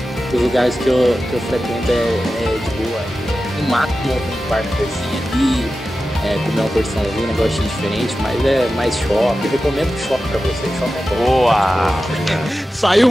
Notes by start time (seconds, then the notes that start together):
Already playing: C2 G2 C3 G3 A#3 C4 D#4 C5
0.16 C2 A#4, kick, closed hi-hat
0.38 G1 G2 D3 G3 A#3 D4 F4 A#4, kick, closed hi-hat
0.42 A#4
0.58 G3, closed hi-hat
0.68 G1
0.79 A#3 D5, snare, closed hi-hat
1.00 F1 D4, snare, closed hi-hat
1.09 F4
1.21 D3 A4, kick
1.32 G1
1.41 F4 A#4, snare
1.53 snare
1.63 G1 G4, snare
1.83 F1 F2 C3 D#3 A3 D#4 D5, kick, crash
2.03 F2 D#3 A3 D#4 C5, snare, ride
2.23 C3 D#3 A3 D#4, snare, ride
2.36 A1
2.43 D#3 A3 D#4 A4, kick, ride
2.66 D2 C5, kick, ride
2.85 D#3 A3 D#4 A4, ride
2.98 F1
3.07 F1 F2 C3 D#3 A3 D#4, ride
3.25 G1 G2 D3 G3 A#3 D4 A#4, kick, ride
3.46 G2 G3 A#3 D4 C5, ride
3.69 D3 G3 A#3 D4 A#4, snare, ride
3.81 C2
3.89 G3 A#3 D4 G4, kick, ride
4.10 F2, kick, ride
4.29 G3 A#3 D4 C5, snare, ride
4.41 G1
4.51 C2 G2 D3 G3 A#3 D4 D5, kick, ride
4.71 F1 F2 C3 D#3 A3 D#4 D5, kick, crash
4.91 F2 D#3 A3 D#4 C5, ride
5.11 C3 D#3 A3 D#4, snare, ride
5.24 A1
5.31 D#3 A3 D#4 A4, kick, ride
5.53 D2 C5, kick, snare, ride
5.73 D#3 A3 D#4 A4, ride
5.85 F1
5.94 D2 F2 C3 D#3 A3 D#4, ride
6.13 D#2 D#3 G3 A#3 D#4 A#4, kick, ride
6.34 D#3 G3 A#3 D#4 C5, ride
6.54 D#3 G3 A#3 D#4 A#4, snare, ride
6.67 G2
6.75 G3 A#3 D#4 G4, kick, snare, ride
6.97 C3, kick, ride
7.15 G3 A#3 D#4 C5, ride
7.30 D#2
7.35 D#2 D#3 G3 A#3 D#4 D5, kick, ride
7.57 F2 C3 D#3 A3 D#4 D5, kick, crash
7.77 D#3 F3 A3 D#4 C5, ride
7.98 C3 D#3 A3 D#4, snare, ride
8.10 A2
8.18 D#3 A3 D#4 A4, kick, ride
8.39 D3 C5, kick, ride
8.60 D#3 A3 D#4 A4, ride
8.71 F2
8.80 D2 F2 C3 D#3 A3 D#4, ride
9.00 G2 D3 G3 A#3 D4 A#4, kick, ride
9.20 G3 A#3 D4 C5, ride
9.41 D3 G3 A#3 D4 A#4, snare, ride
9.52 C3
9.62 G3 A#3 D4 G4, kick, ride
9.84 F3, kick, ride
10.03 A#3 D4 C5, ride
10.08 G3
10.15 G2
10.24 G2 D3 G3 A#3 D4 D5, kick, snare, ride
10.44 F2 C3 D#3 A3 D#4 D5, kick, crash
10.65 D#3 F3 A3 D#4 C5, ride
10.85 C3 D#3 A3 D#4, snare, ride
10.96 A2
11.06 D#3 A3 D#4 A4, kick, snare, ride
11.27 D3 C5, kick, snare, ride
11.47 D#3 A3 D#4 A4, snare, ride
11.57 F2
11.67 F2 C3 D#3 A3 D#4, ride
11.87 D#2 D#3 G3 A#3 D#4 A#4, kick, ride
12.08 D#3 G3 A#3 D#4 C5, snare
12.20 snare
12.28 D#3 G3 A#3 D#4 A#4
12.39 G2, high tom